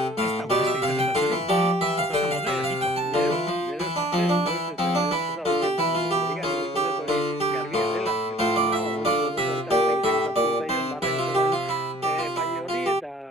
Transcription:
0.00 0.46 A4 medium
0.17 0.38 A2 medium
0.17 0.38 F5 medium
0.50 0.70 B2 medium
0.50 1.13 G4 medium
0.50 0.66 D5 medium
0.67 0.82 E5 medium
0.82 1.03 C3 medium
0.82 0.98 F5 medium
0.99 1.15 G5 medium
1.15 1.31 D3 medium
1.15 1.35 F4 medium
1.15 1.35 F5 medium
1.32 1.48 E3 medium
1.49 1.69 F3 medium
1.49 3.10 G4 medium
1.49 1.69 D5 medium
1.81 2.01 E3 medium
1.81 1.97 E5 medium
1.98 2.13 F5 medium
2.13 2.34 D3 medium
2.13 2.30 G5 medium
2.31 2.47 F5 medium
2.47 3.11 C3 medium
2.47 2.63 E5 medium
2.64 2.80 F5 medium
2.81 2.97 G5 medium
2.96 3.13 A5 medium
3.14 3.30 D3 medium
3.14 3.78 F4 medium
3.30 3.47 E3 medium
3.47 3.68 F3 medium
3.80 4.00 E3 medium
3.80 3.96 E4 medium
3.96 4.12 D4 medium
4.12 4.33 F3 medium
4.12 4.29 C4 medium
4.29 4.45 D4 medium
4.46 4.66 E3 medium
4.46 4.67 E4 medium
4.78 4.99 F3 medium
4.78 4.95 C4 medium
4.95 5.11 D4 medium
5.11 5.32 E3 medium
5.11 5.32 E4 medium
5.45 5.66 D3 medium
5.45 5.61 F4 medium
5.62 5.78 G4 medium
5.78 6.41 E3 medium
5.78 5.94 E4 medium
5.95 6.10 F4 medium
6.11 6.31 G4 medium
6.43 7.07 C#3 medium
6.43 6.63 F4 medium
6.76 6.96 G4 medium
7.08 7.72 D3 medium
7.08 7.28 F4 medium
7.40 7.61 G4 medium
7.74 8.37 A2 medium
7.74 7.94 F4 medium
8.06 8.26 E4 medium
8.39 9.02 A2 medium
8.39 9.02 F4 medium
8.39 8.55 C5 medium
8.56 8.71 D5 medium
8.72 8.92 E5 medium
9.05 9.25 D3 medium
9.05 9.68 F4 medium
9.05 9.25 D5 medium
9.37 9.58 C3 medium
9.37 9.58 E5 medium
9.71 9.91 A#2 medium
9.71 10.98 G4 medium
9.71 9.91 D5 medium
10.04 10.24 A2 medium
10.04 10.24 E5 medium
10.36 10.56 A#2 medium
10.36 10.56 D5 medium
10.69 10.89 C3 medium
10.69 10.89 C5 medium
11.02 13.01 C3 medium
11.02 11.18 E4 medium
11.02 13.01 E5 medium
11.18 11.34 F4 medium
11.35 11.51 G4 medium
11.52 11.68 F4 medium
11.69 11.89 E4 medium
12.03 12.18 G4 medium
12.19 12.35 F4 medium
12.36 12.57 E4 medium
12.69 12.85 F4 medium
12.86 13.01 G4 medium

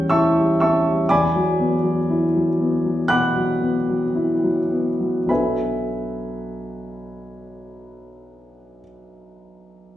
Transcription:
0.00 1.06 E2 medium
0.00 0.38 G3 soft
0.00 0.63 C#4 soft
0.00 1.11 G5 medium
0.00 0.10 C#6 medium
0.00 0.10 E6 medium
0.00 0.11 G6 loud
0.10 0.51 E4 soft
0.10 0.57 E5 medium
0.10 0.57 A5 medium
0.10 0.57 C#6 medium
0.10 0.59 E6 medium
0.38 0.76 G3 soft
0.60 1.00 C#4 soft
0.60 1.06 E5 medium
0.60 1.06 A5 medium
0.60 1.06 C#6 medium
0.60 1.09 E6 medium
0.87 1.10 G3 soft
1.09 3.04 E2 medium
1.09 3.04 D5 medium
1.09 3.04 G#5 medium
1.09 3.04 B5 medium
1.09 3.07 D6 medium
1.36 1.74 F#3 soft
1.60 1.98 B3 soft
1.83 2.22 F#3 soft
2.10 2.48 E4 soft
2.36 2.74 F#3 soft
2.61 2.99 B3 soft
2.86 3.24 F#3 soft
3.08 3.50 B2 soft
3.08 5.26 F#5 medium
3.08 5.27 B5 medium
3.08 5.27 D6 medium
3.08 5.30 F#6 loud
3.37 3.76 F#3 soft
3.61 4.03 B3 soft
3.89 4.31 F#3 soft
4.15 4.59 E4 soft
4.44 4.88 F#3 soft
4.71 5.18 B3 soft
5.00 5.26 F#3 soft
5.26 9.95 B1 soft
5.26 9.95 F#3 soft
5.26 9.96 B3 soft
5.26 9.96 D4 soft
5.26 8.84 B5 medium
5.30 9.96 A4 soft
5.30 8.81 B4 soft
5.30 8.81 E5 soft
5.30 8.81 G#5 soft

